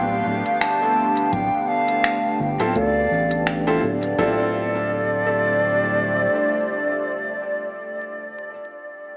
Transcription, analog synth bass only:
Already playing: D1
0.26 D1
1.33 D1
2.40 G1
2.60 D1
2.76 D2
3.11 A1
3.83 D1
4.18 D1

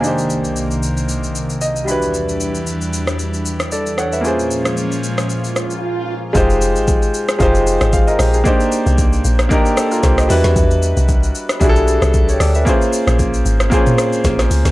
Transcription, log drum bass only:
6.35 F1
6.76 G#1
7.40 F1
7.81 G#1
8.19 A#1
8.87 C2
9.25 A#1
10.03 C2
10.30 E2
10.44 E2
10.56 E2
10.97 C2
11.61 B1
12.02 C2
12.40 D2
13.07 A#1
13.45 G#1
14.25 A#1
14.51 C#2
14.65 C#2

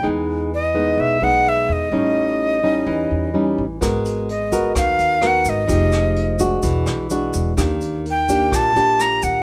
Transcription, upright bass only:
0.04 E2
0.98 B1
1.21 B1
1.69 E2
1.91 A1
2.86 E2
3.11 E2
3.58 A1
3.82 G#1
4.76 D#2
4.99 D#2
5.46 G#1
5.69 F1
6.63 E1
6.86 B1
7.33 E1
7.57 D#2
8.52 A#1
8.76 A#1
9.23 D#2

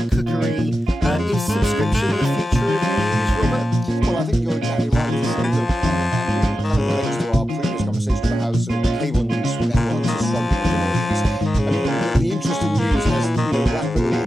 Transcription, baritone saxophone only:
1.04 A#3
1.18 G#3
1.34 F3
1.49 A#3
1.63 G#3
1.81 F3
1.95 A#3
2.12 G#3
2.26 F3
2.55 F3
4.95 A#2
5.11 C#3
5.26 D#3
5.44 F3
6.64 D#3
6.77 C#3
7.06 A#2
9.77 A#2
9.93 C#3
10.08 D#3
10.23 F3
11.45 D#3
11.59 C#3
11.88 A#2
12.50 C#4
12.79 A#3
12.96 G#3
13.10 F3
13.24 E3
13.37 D#3
13.53 C#3
13.66 A#2
13.83 G#2
13.97 F2
14.13 E2

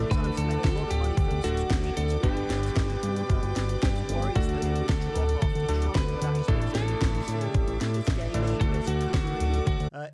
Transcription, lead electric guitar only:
0.11 B4
0.37 A4
0.64 A4
0.90 G4
1.44 F#4
1.97 A4
2.23 G4
3.29 F#4
3.83 G4
4.35 F#4
4.89 A4
5.42 A4
5.95 B4
6.48 A4
6.75 A4
7.46 G4
8.61 A4
8.87 F#4
9.14 F#4
9.67 F#4

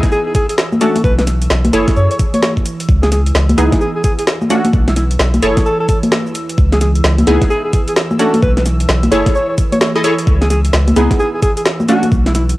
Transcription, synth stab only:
Already playing: B3 D#4 E4 G#4
0.81 A3 C#4 D4 F#4
1.73 E4 G#4 A4 C#5
3.58 B3 D#4 E4 G#4
4.50 A3 C#4 D4 F#4
5.42 E4 G#4 A4 C#5
7.27 B3 D#4 E4 G#4
8.19 A3 C#4 D4 F#4
9.12 E4 G#4 A4 C#5
9.96 E4 G#4 A4 D#5
10.04 E4 G#4 A4 C#5
10.96 B3 D#4 E4 G#4
11.89 A3 C#4 D4 F#4

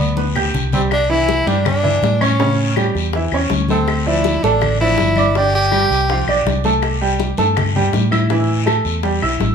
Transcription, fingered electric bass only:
0.00 D2
0.54 C2
1.46 G2
2.02 A2
2.95 E2
3.32 E2
3.50 D2
4.43 A1
4.98 G1
5.90 C2
6.27 B1
6.45 C2
7.38 G2
7.93 A2
8.85 E2
9.22 B1
9.41 A1

